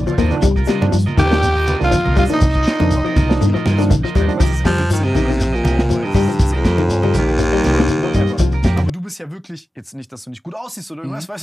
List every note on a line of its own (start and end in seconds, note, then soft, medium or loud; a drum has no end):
0.00 0.16 D5 medium
0.07 0.15 F3 medium
0.07 0.17 F4 medium
0.07 muted clean electric guitar stroke medium
0.07 high conga medium
0.07 shekere soft
0.18 0.30 D#2 medium
0.18 0.36 A#3 medium
0.18 0.34 D4 medium
0.18 0.34 F4 medium
0.18 0.34 A#4 medium
0.18 0.41 C5 medium
0.18 0.34 D#5 medium
0.18 kick medium
0.18 open hi-hat medium
0.18 low conga medium
0.18 shekere medium
0.31 0.46 D#3 loud
0.31 0.46 F3 medium
0.31 0.46 A#3 medium
0.31 0.46 D4 loud
0.31 closed hi-hat medium
0.31 high conga medium
0.31 shekere soft
0.42 0.65 C2 loud
0.42 0.60 G3 loud
0.42 kick medium
0.42 closed hi-hat medium
0.42 shekere medium
0.56 0.67 F4 soft
0.56 0.67 A#4 medium
0.56 muted clean electric guitar stroke medium
0.56 kick medium
0.56 shekere soft
0.67 0.85 G3 medium
0.67 0.83 D4 medium
0.67 0.84 F4 medium
0.67 0.84 A#4 medium
0.67 0.84 D#5 medium
0.67 snare medium
0.67 closed hi-hat medium
0.67 shekere medium
0.81 0.91 G2 loud
0.81 0.96 D#3 medium
0.81 0.96 F3 medium
0.81 0.96 A#3 medium
0.81 0.96 D4 loud
0.81 high conga medium
0.81 shekere soft
0.92 1.05 G2 medium
0.92 1.10 F3 medium
0.92 closed hi-hat medium
0.92 shekere medium
1.06 1.16 F4 soft
1.06 1.16 A#4 soft
1.06 1.17 D#5 medium
1.06 high conga medium
1.06 shekere soft
1.17 1.73 D#2 loud
1.17 1.27 D#3 medium
1.17 1.33 D4 medium
1.17 1.33 F4 medium
1.17 1.77 G4 loud
1.17 1.33 A#4 medium
1.17 1.33 D#5 medium
1.17 1.77 G5 loud
1.17 kick medium
1.17 closed hi-hat medium
1.17 high conga medium
1.17 low conga medium
1.17 shekere medium
1.30 1.45 D#3 medium
1.30 1.49 D#3 medium
1.30 1.45 F3 medium
1.30 1.45 A#3 medium
1.30 1.45 D4 medium
1.30 snare medium
1.30 closed hi-hat medium
1.30 shekere soft
1.43 closed hi-hat medium
1.43 low conga medium
1.43 shekere medium
1.56 1.66 F4 soft
1.56 1.67 A#4 soft
1.56 1.67 D#5 medium
1.56 shekere soft
1.67 1.83 D4 medium
1.67 1.83 F4 medium
1.67 1.83 A#4 medium
1.67 1.83 D#5 medium
1.67 closed hi-hat medium
1.67 high conga medium
1.67 shekere medium
1.80 1.91 C2 medium
1.80 1.95 D#3 medium
1.80 1.95 F3 medium
1.80 1.95 A#3 medium
1.80 1.95 D4 medium
1.80 2.16 F5 medium
1.80 shekere soft
1.84 2.16 F4 medium
1.91 2.09 F3 medium
1.91 kick medium
1.91 closed hi-hat medium
1.91 high conga medium
1.91 shekere medium
2.05 2.28 C2 loud
2.05 2.15 F4 soft
2.05 2.16 A#4 medium
2.05 2.16 D#5 medium
2.05 high conga medium
2.05 shekere soft
2.16 2.26 G3 medium
2.16 2.32 D4 medium
2.16 2.32 F4 medium
2.16 2.25 F4 medium
2.16 2.33 D#5 medium
2.16 2.24 F5 medium
2.16 muted clean electric guitar stroke medium
2.16 kick medium
2.16 open hi-hat medium
2.16 low conga medium
2.16 shekere medium
2.30 2.48 D#3 medium
2.30 2.45 D#3 medium
2.30 2.45 F3 medium
2.30 2.45 A#3 medium
2.30 2.45 D4 medium
2.30 3.88 D#5 medium
2.30 closed hi-hat medium
2.30 shekere soft
2.34 3.89 D#4 medium
2.41 2.64 C2 loud
2.41 kick loud
2.41 closed hi-hat medium
2.41 shekere loud
2.55 2.66 F4 soft
2.55 2.66 A#4 soft
2.55 2.66 D#5 medium
2.55 kick medium
2.55 shekere soft
2.66 2.82 D4 medium
2.66 2.82 F4 medium
2.66 2.83 A#4 medium
2.66 2.83 D#5 medium
2.66 snare medium
2.66 closed hi-hat medium
2.66 shekere medium
2.80 2.90 F2 medium
2.80 2.98 D3 medium
2.80 2.95 D#3 medium
2.80 2.95 F3 medium
2.80 2.95 A#3 medium
2.80 2.95 D4 medium
2.80 closed hi-hat medium
2.80 high conga medium
2.80 shekere soft
2.91 3.03 C2 medium
2.91 closed hi-hat medium
2.91 shekere medium
3.05 3.22 F3 medium
3.05 3.15 F4 soft
3.05 3.16 A#4 medium
3.05 3.16 D#5 medium
3.05 muted fingered electric bass stroke soft
3.05 shekere soft
3.16 3.38 C2 medium
3.16 3.32 F4 medium
3.16 3.32 A#4 medium
3.16 3.33 D#5 medium
3.16 muted clean electric guitar stroke medium
3.16 kick medium
3.16 open hi-hat medium
3.16 high conga medium
3.16 low conga medium
3.16 shekere medium
3.29 3.44 D#3 medium
3.29 3.44 F3 medium
3.29 3.44 A#3 medium
3.29 3.44 D4 medium
3.29 snare medium
3.29 shekere soft
3.41 3.53 G2 loud
3.41 3.51 D3 medium
3.41 closed hi-hat medium
3.41 low conga medium
3.41 shekere medium
3.54 3.72 F3 medium
3.54 3.64 F4 medium
3.54 3.65 A#4 medium
3.54 3.65 D#5 medium
3.54 muted fingered electric bass stroke soft
3.54 shekere soft
3.65 3.92 G2 loud
3.65 3.82 F4 medium
3.65 3.82 A#4 medium
3.65 3.82 D#5 medium
3.65 muted clean electric guitar stroke medium
3.65 snare soft
3.65 closed hi-hat medium
3.65 high conga loud
3.65 shekere medium
3.78 3.87 D3 medium
3.78 3.94 D#3 medium
3.78 3.94 F3 medium
3.78 3.94 A#3 medium
3.78 3.94 D4 medium
3.78 snare soft
3.78 shekere soft
3.90 4.03 A#1 medium
3.90 4.00 D#3 medium
3.90 kick medium
3.90 closed hi-hat medium
3.90 high conga medium
3.90 shekere medium
4.03 4.13 F3 medium
4.03 4.14 F4 medium
4.03 4.15 A#4 medium
4.03 4.15 D#5 medium
4.03 shekere soft
4.15 4.28 D#2 medium
4.15 4.33 G3 medium
4.15 4.31 D4 medium
4.15 4.32 F4 medium
4.15 4.32 A#4 medium
4.15 4.32 D#5 medium
4.15 kick medium
4.15 closed hi-hat medium
4.15 low conga medium
4.15 shekere medium
4.28 4.40 D#3 medium
4.28 4.40 F3 medium
4.28 4.40 A#3 medium
4.28 4.40 D4 loud
4.28 closed hi-hat medium
4.28 shekere soft
4.40 4.63 C2 medium
4.40 4.58 F3 medium
4.40 4.54 G4 medium
4.40 4.53 A#4 medium
4.40 4.52 D#5 medium
4.40 kick medium
4.40 closed hi-hat medium
4.40 shekere medium
4.53 4.63 A#4 soft
4.53 4.64 D#5 soft
4.53 shekere soft
4.64 4.90 F2 medium
4.64 4.90 F3 loud
4.64 4.83 G3 medium
4.64 4.81 G4 medium
4.64 4.81 A#4 medium
4.64 4.81 D#5 medium
4.64 kick medium
4.64 snare medium
4.64 closed hi-hat medium
4.64 shekere medium
4.78 snare soft
4.78 closed hi-hat medium
4.78 high conga medium
4.78 shekere soft
4.90 5.12 G2 medium
4.90 5.06 D#3 medium
4.90 5.08 F3 medium
4.90 snare soft
4.90 closed hi-hat medium
4.90 shekere medium
5.03 5.57 C3 medium
5.03 5.13 A#4 soft
5.03 5.14 D#5 medium
5.03 high conga medium
5.03 shekere soft
5.14 5.59 A#1 medium
5.14 5.25 D#3 medium
5.14 5.30 G4 medium
5.14 5.31 A#4 medium
5.14 5.31 D#5 medium
5.14 closed hi-hat soft
5.14 high conga medium
5.14 low conga medium
5.14 shekere medium
5.28 5.47 D#3 medium
5.28 closed hi-hat medium
5.28 shekere soft
5.40 snare soft
5.40 closed hi-hat medium
5.40 shekere medium
5.53 6.06 A#2 medium
5.53 5.63 A#4 soft
5.53 5.64 D#5 medium
5.53 shekere soft
5.64 5.87 C2 medium
5.64 5.80 G4 medium
5.64 5.81 A#4 medium
5.64 5.81 D#5 medium
5.64 closed hi-hat soft
5.64 high conga loud
5.64 shekere medium
5.78 snare medium
5.78 high conga medium
5.78 shekere soft
5.89 6.08 F3 medium
5.89 closed hi-hat medium
5.89 high conga medium
5.89 shekere medium
6.02 6.53 G2 medium
6.02 6.13 A#4 soft
6.02 6.14 D#5 soft
6.02 shekere soft
6.14 6.27 G2 medium
6.14 6.25 G3 medium
6.14 6.30 G4 medium
6.14 6.31 A#4 medium
6.14 6.31 D#5 medium
6.14 kick medium
6.14 closed hi-hat medium
6.14 low conga medium
6.14 shekere medium
6.28 6.46 F3 medium
6.28 shekere soft
6.39 6.62 C2 medium
6.39 kick medium
6.39 closed hi-hat medium
6.39 shekere medium
6.53 7.14 F2 medium
6.53 6.63 A#4 soft
6.53 6.64 D#5 soft
6.53 shekere soft
6.64 6.90 F2 medium
6.64 6.80 G4 medium
6.64 6.81 A#4 medium
6.64 6.81 D#5 medium
6.64 kick medium
6.64 snare medium
6.64 closed hi-hat medium
6.64 shekere medium
6.78 6.96 D#3 medium
6.78 high conga medium
6.78 shekere soft
6.89 7.12 G2 medium
6.89 closed hi-hat medium
6.89 shekere medium
7.03 7.21 G3 medium
7.03 7.14 A#4 soft
7.03 7.14 D#5 medium
7.03 high conga medium
7.03 shekere soft
7.14 7.59 A#1 medium
7.14 7.30 G4 medium
7.14 7.31 A#4 medium
7.14 muted clean electric guitar stroke medium
7.14 closed hi-hat medium
7.14 high conga medium
7.14 low conga medium
7.14 shekere medium
7.18 8.62 D#2 loud
7.28 shekere soft
7.38 7.49 D#3 medium
7.38 closed hi-hat medium
7.38 shekere medium
7.53 7.71 G3 medium
7.53 7.63 A#4 soft
7.53 7.64 D#5 soft
7.53 shekere soft
7.64 7.87 C2 medium
7.64 7.80 G4 medium
7.64 7.80 A#4 medium
7.64 7.81 D#5 medium
7.64 snare soft
7.64 closed hi-hat medium
7.64 high conga medium
7.64 shekere medium
7.78 7.86 D3 medium
7.78 snare medium
7.78 shekere soft
7.88 7.99 D#3 medium
7.88 closed hi-hat medium
7.88 high conga medium
7.88 shekere medium
8.02 8.11 F3 medium
8.02 8.14 A#4 medium
8.02 8.14 D#5 medium
8.02 high conga medium
8.02 shekere soft
8.14 8.26 G2 medium
8.14 8.33 G3 medium
8.14 8.31 D#5 medium
8.14 muted clean electric guitar stroke medium
8.14 kick medium
8.14 closed hi-hat medium
8.14 low conga medium
8.14 shekere medium
8.27 closed hi-hat medium
8.27 shekere soft
8.38 8.62 C2 medium
8.38 8.58 F3 medium
8.38 kick medium
8.38 closed hi-hat medium
8.38 shekere medium
8.52 8.64 A#4 soft
8.52 muted clean electric guitar stroke medium
8.52 shekere soft
8.63 8.90 F2 medium
8.63 8.80 G4 medium
8.63 8.80 A#4 medium
8.63 muted clean electric guitar stroke medium
8.63 kick medium
8.63 snare medium
8.63 closed hi-hat medium
8.63 shekere medium
8.77 snare soft
8.77 closed hi-hat medium
8.77 high conga medium
8.77 shekere soft